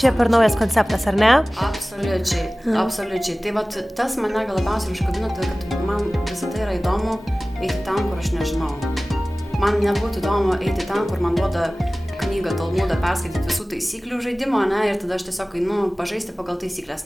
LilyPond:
<<
  \new Staff \with { instrumentName = "Synth pluck" } { \time 4/4 \key des \lydian \tempo 4 = 106 bes''8 r16 aes''16 r16 g''16 ees''16 r16 f''16 r8 ees''16 r4 | f''8 r16 ees''16 r16 f''16 f''16 r8. des''16 r8. c''16 r16 | aes''8 r16 g''16 r16 g''16 aes''16 r16 f''16 r8 f''16 r4 | ees''8 r16 g''16 r16 f''16 ees''16 r16 g''16 r8 ees''16 r4 |
bes''8 r16 aes''16 r16 g''16 f''16 r16 ees''16 r8 f''16 r4 | ees''8 r16 f''16 r16 ees''16 f''16 r8. f''16 r8. ees''16 r16 | }
  \new Staff \with { instrumentName = "Synth stab" } { \time 4/4 \key des \lydian <bes des' ees' g'>16 r8 <bes des' ees' g'>16 r8 <bes des' ees' g'>16 r16 <bes des' ees' g'>8. <bes des' ees' g'>16 r8 <bes des' ees' g'>16 r16 | r1 | <c' des' f' aes'>4. <c' des' f' aes'>8 <c' des' f' aes'>16 r8 <c' des' f' aes'>16 r16 <c' des' f' aes'>16 r8 | <c' ees' g' bes'>4. <c' ees' g' bes'>8 <c' ees' g' bes'>16 r8 <c' ees' g' bes'>16 r8 <c' ees' g' bes'>16 r16 |
<des' ees' g' bes'>4. <des' ees' g' bes'>8 <des' ees' g' bes'>16 r8 <des' ees' g' bes'>16 r16 <des' ees' g' bes'>16 r8 | <c' ees' f' aes'>4. <c' ees' f' aes'>8 <c' ees' f' aes'>16 r8 <c' ees' f' aes'>16 r8 <c' ees' f' aes'>16 r16 | }
  \new Staff \with { instrumentName = "String section" } { \clef bass \time 4/4 \key des \lydian << { ees'1 | r1 | f'1 | ees'1~ |
ees'1 | f'1 | } \\ { <des g>1 | r1 | <f c''>1 | <c bes>1 |
<des g>1 | <ees aes>1 | } >> }
  \new Staff \with { instrumentName = "808-style bass" } { \clef bass \time 4/4 \key des \lydian ees,8. ees,8. des,8 des,8. ees,16 r8 ees,8 | r1 | des,8. des,8. c,8 c,8. des,16 r8 bes,,8 | c,8 r16 bes,,8. r8 c,8. bes,,8. c,8 |
ees,8. ees,8. des,8 des,8. ees,16 r8 ees,8 | f,8 r16 ees,8. r8 f,8. ees,8. f,8 | }
  \new DrumStaff \with { instrumentName = "Drums" } \drummode { \time 4/4 <hh bd>16 hh16 hh16 bd16 <hh sn>8 <hc hh bd sn>8 hh8 hh16 <bd ss>16 <hc hh sn>16 hh16 hh8 | <bd sn>4 r4 r4 r4 | <cymc hh bd>16 hh16 hh16 bd16 <hh sn>8 <hc hh bd sn>8 hh8 hh16 <bd ss>16 <hc hh sn>16 hh16 hh8 | <hh bd>16 hh16 hh16 bd16 <hh sn>8 <hc hh bd sn>8 hh8 <hh bd>16 <bd ss>16 hh16 hh16 hh16 <hc sn>16 |
<hh bd>16 hh16 hh16 bd16 <hh sn>8 <hc hh bd sn>8 hh8 hh16 <bd ss>16 <hc hh sn>16 hh16 hh8 | <hh bd>16 hh16 hh16 bd16 <hh sn>16 hh16 <hc hh bd sn>8 hh8 <hh bd>16 bd16 hh16 hh16 <hh bd>16 <hc sn>16 | }
>>